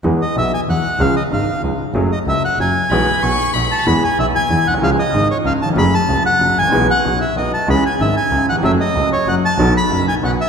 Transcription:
X:1
M:3/4
L:1/16
Q:1/4=189
K:E
V:1 name="Violin"
z12 | z12 | z12 | b4 c'4 b4 |
z12 | z12 | z12 | z12 |
z12 | z12 | z12 |]
V:2 name="Bandoneon"
z2 d2 e2 g2 f4 | ^e2 d2 e4 z4 | z2 d2 e2 f2 g4- | g8 z2 a2 |
b2 g2 e2 g4 f2 | ^e2 d4 c2 e2 a2 | b2 a4 f4 g2- | g2 f4 e2 d2 a2 |
b2 g2 e2 g4 f2 | e2 d4 c2 f2 a2- | a2 b4 g2 f2 e2 |]
V:3 name="Upright piano" clef=bass
[E,,E,G,B,G]2 z2 [B,,,B,,]2 z2 [E,,E,]2 z2 | [C,,C,^E,G,CG]2 z2 [G,,,G,,]2 z2 [C,,C,]2 z2 | [F,,F,A,CG]2 z2 [C,,C,]2 z2 [F,,F,]2 z2 | [B,,,B,,E,G,B,G]2 z2 [B,,,B,,]2 z2 [B,,,B,,]2 z2 |
[E,,E,G,B,G]2 z2 [B,,,B,,]2 z2 [E,,E,]2 z/2 ^A,,,/2 B,,,/2 =C,,/2 | [C,,C,^E,G,CG]2 z2 [G,,,G,,]2 z2 [C,,C,]2 z/2 D,,/2 =E,,/2 ^E,,/2 | [F,,F,A,CG]2 z2 [C,,C,]2 z2 [F,,F,]2 z/2 G,,,/2 A,,,/2 ^A,,,/2 | [B,,,B,,E,G,B,G]2 z2 [B,,,B,,]2 z2 [B,,,B,,]2 z2 |
[C,,C,E,G,CG]2 z2 [G,,,G,,]2 z2 [C,,C,]2 z/2 D,,/2 E,,/2 =F,,/2 | [F,,F,A,CA]2 z2 [C,,C,]2 z2 [F,,F,]2 z2 | [B,,,B,,F,B,DA]2 z2 [F,,,F,,]2 z2 [B,,,B,,]2 z2 |]
V:4 name="Double bass" clef=bass
E,,2 z2 B,,,2 z2 E,,2 z2 | C,,2 z2 G,,,2 z2 C,,2 z2 | F,,,2 z2 C,,2 z2 F,,,2 z2 | B,,,2 z2 B,,,2 z2 B,,,2 z2 |
E,,2 z2 B,,,2 z2 E,,2 B,,,2 | C,,2 z2 G,,,2 z2 C,,2 z2 | F,,,2 z2 C,,2 z2 F,,,2 A,,,2 | B,,,2 z2 B,,,2 z2 B,,,2 z2 |
C,,2 z2 G,,,2 z2 C,,2 z2 | F,,,2 z2 C,,2 z2 F,,,2 z2 | B,,,2 z2 F,,,2 z2 B,,,2 z2 |]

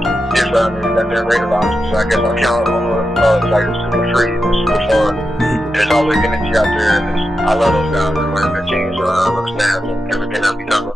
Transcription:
X:1
M:6/8
L:1/8
Q:3/8=78
K:Bb
V:1 name="Grand piano"
[ff'] [ee']2 [dd']2 [cc'] | [Bb]2 [dd']2 [ee']2 | [ff'] [ee']2 [dd']2 [cc'] | [ee'] [gg']2 [aa']2 [c'c''] |
[bb']2 [aa'] [gg']2 [ff'] | [Bb]2 [dd'] [ee'] [dd'] [cc'] | [Bb]4- [Bb] z |]
V:2 name="Grand piano"
C,, [F,A,F] [F,A,F] [F,A,F] [F,A,F] [F,A,F] | D,, [F,B,F] [F,B,F] [F,B,F] [F,B,F] [F,B,F] | B,,, [F,B,F] [F,B,F] [F,B,F] [F,B,F] [F,B,F] | C,, [E,EA] [E,EA] [E,EA] [E,EA] [E,EA] |
D,, [F,DF] [F,DF] [F,DF] [F,DF] [F,DF] | E,, [B,DG] [B,DG] F,, [A,C_G] [A,CG] | B,, [B,DF] [B,DF] [B,DF] [B,DF] [B,DF] |]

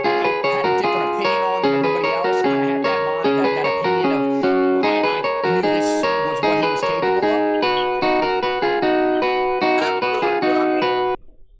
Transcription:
X:1
M:4/4
L:1/8
Q:1/4=150
K:F#
V:1 name="Clean electric guitar"
[EG] [GB] [Gc] [FA] [EG]2 [Ac]2 | [CG] [GB] [Ac] [FA] [CG]2 [Ac]2 | [CG] [GB] [Ac] [FA] [CG]2 [CF]2 | [DG] [GB] [Ac] [FA] [DG]2 [Ac]2 |
[DG] [GB] [Ac] [FA] [DG]2 [FB]2 | [DF] [FA] [FB] [EG] [DF]2 [FB]2 | [DF] [FA] [FB] [EG] [DF]2 [FB]2 |]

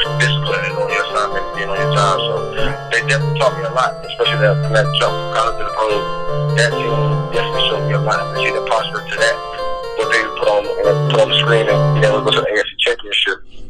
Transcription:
X:1
M:3/4
L:1/16
Q:1/4=72
K:Dm
V:1 name="Harpsichord"
[DFA]2 c B [DFA]3 G [A,DF]3 G | [^CEA]3 B [CEA]2 e f [Adf]2 e d | [FAc]2 e d [FAc]3 B [CFA]3 B | [EGc]3 d [EGc]2 g a [FAd]2 c B |
[K:Dphr] [D^FA]2 c B [DFA]3 G [CDF]3 A |]
V:2 name="Harpsichord" clef=bass
D,2 E,2 F, G, F, E, D, C, B,, A,, | ^C,2 D,2 E,4 D,4 | F,4 E,2 D,2 C, D, E, F, | E, D, E, F, G,2 E,2 F,4 |
[K:Dphr] ^F,4 D, C, D, E, D,2 C,2 |]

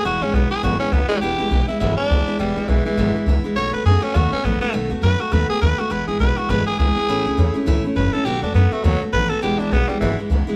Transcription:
X:1
M:4/4
L:1/8
Q:"Swing" 1/4=205
K:E
V:1 name="Tenor saxophone"
F C B, G F C B, G, | =G3 E E =D3 | =G,2 E, E,4 z | c B G C F C B, B, |
z2 B F B G B F | B G B F B G G2- | G4 z2 B A | =G =D B, A, F, z B A |
=G =D B, =G, E, z3 |]
V:2 name="Steel-string acoustic guitar"
[E,,B,,E,G,B,E] [E,G,B,E] [E,G,B,E] [E,G,B,E] [E,,B,,E,G,B,E] [E,G,B,E] [E,G,B,E] [E,G,B,E] | [E,,B,,E,G,B,E] [E,G,B,E] [E,G,B,E] [E,G,B,E] [E,,B,,E,G,B,E] [E,G,B,E] [E,G,B,E] [E,G,B,E] | [E,,B,,E,G,B,E] [E,G,B,E] [E,G,B,E] [E,G,B,E] [E,,B,,E,G,B,E] [E,G,B,E] [E,G,B,E] [E,G,B,E] | [B,,D,A,B,F] [A,B,F] [D,A,B,F] [A,B,F] [B,,D,A,B,F] [A,B,F] [D,A,B,F] [A,B,F] |
[B,,D,A,B,F] [A,B,F] [D,A,B,F] [A,B,F] [B,,D,A,B,F] [A,B,F] [D,A,B,F] [A,B,F] | [E,,B,,E,G,B,E] [E,G,B,E] [E,G,B,E] [E,G,B,E] [E,,B,,E,G,B,E] [E,G,B,E] [E,G,B,E] [E,G,B,E] | [A,,E,A,CE] [A,CE] [E,A,CE] [A,CE] [A,,E,A,CE] [A,CE] [E,A,CE] [A,CE] | [B,,D,A,B,F] [A,B,F] [D,A,B,F] [A,B,F] [B,,D,A,B,F] [A,B,F] [D,A,B,F] [A,B,F] |
[E,,B,,E,G,B,E] [E,G,B,E] [E,G,B,E] [E,G,B,E] [E,,B,,E,G,B,E] [E,G,B,E] [E,G,B,E] [E,G,B,E] |]
V:3 name="Upright bass" clef=bass
E,,, G,,, B,,, z G,,, z C,, z | E,,, G,,, B,,, z G,,, z C,, z | E,,, G,,, B,,, z G,,, z C,, z | B,,, D,, F,, z D,, z A,,, z |
B,,, D,, F,, z D,, z D,, z | E,,, G,,, B,,, z G,,, z C,, z | A,,, C,, E,, z C,, z F,,, z | B,,, D,, F,, z D,, z A,,, z |
E,,, G,,, B,,, z G,,, z C,, z |]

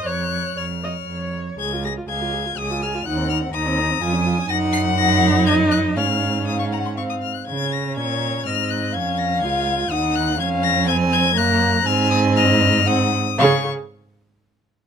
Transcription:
X:1
M:3/4
L:1/16
Q:1/4=121
K:Db
V:1 name="Violin"
g'4 f'6 z2 | a'2 b'2 a'4 e'2 f'2 | g'2 f'2 e'8 | b'2 c''2 b'4 a'2 g'2 |
f'4 e' d' b c' d' e' f' g' | a'2 b'2 a'4 f'2 g'2 | a'2 b'2 a'4 e'2 g'2 | a'2 b'2 a'2 a'2 g'4 |
f'2 e'2 f'4 e'4 | d'2 z8 z2 |]
V:2 name="Violin"
z2 d4 d4 d2 | z4 f4 a4 | g4 b4 a4 | g8 e4 |
f4 f2 g2 f4 | z4 d4 e4 | f8 g4 | f4 a4 b4 |
a4 e4 g2 z2 | f2 z8 z2 |]
V:3 name="Viola"
d4 d2 e2 d4 | A F A F A F A F A F A F | E C E C E C E C F D F D | E4 E8 |
D8 C2 z2 | D8 C4 | D4 F4 E4 | D4 C4 B,4 |
C8 C2 z2 | A2 z8 z2 |]
V:4 name="Cello" clef=bass
F,,4 F,,4 F,,4 | D,,4 D,,4 D,,4 | E,,4 E,,4 F,,4 | G,,12 |
A,,8- A,,2 z2 | D,4 B,,4 A,,4 | F,,4 D,,4 E,,4 | F,,8 G,,4 |
A,,8- A,,2 z2 | D,2 z8 z2 |]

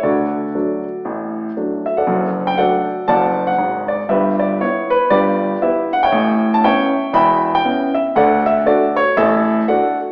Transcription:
X:1
M:4/4
L:1/16
Q:"Swing" 1/4=118
K:D
V:1 name="Grand piano"
[FAd]12 z2 e [Adf]- | [Adf]3 g [Adf]4 [dfa]3 f3 d2 | [GBe]2 d2 c2 B2 [GBd]4 [GBe]2 f [ceg]- | [ceg]3 a [ceg]4 [egb]3 g3 e2 |
[Adf]2 e2 [FAd]2 c2 [Ae]4 [Adf]2 z2 |]
V:2 name="Grand piano" clef=bass
[D,,D,]4 [F,A,D]4 [A,,,A,,]4 [F,A,D]4 | [F,,,F,,]4 [F,A,D]4 [F,,,F,,]4 [^G,,,^G,,]4 | [G,,,G,,]4 [B,E]4 [G,,,G,,]4 [B,E]4 | [A,,,A,,]4 [B,CE]4 [E,,,E,,]4 [B,CE]4 |
[D,,D,]4 [A,D]4 [A,,,A,,]4 [A,DF]4 |]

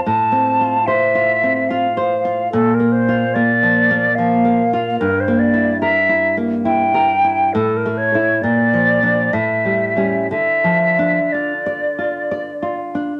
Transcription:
X:1
M:3/4
L:1/16
Q:1/4=71
K:Dm
V:1 name="Flute"
a4 e4 f4 | A B c2 d4 f4 | B c d2 e3 z g4 | A B ^c2 d4 e4 |
e4 d6 z2 |]
V:2 name="Nylon-string guitar"
(3A,,2 C2 F2 (3c2 F2 C2 (3F2 c2 F2 | (3B,,2 B,2 F2 (3B,2 F,2 B,2 (3F,2 B,2 F2 | (3G,,2 B,2 E2 (3B2 E2 B,2 (3E2 B2 E2 | (3A,,2 A,2 [A,E]2 (3B,,2 F,2 [F,D]2 (3A,,2 G,2 [G,^C]2 |
(3D,2 F,2 D2 (3F2 d2 F2 (3d2 F2 D2 |]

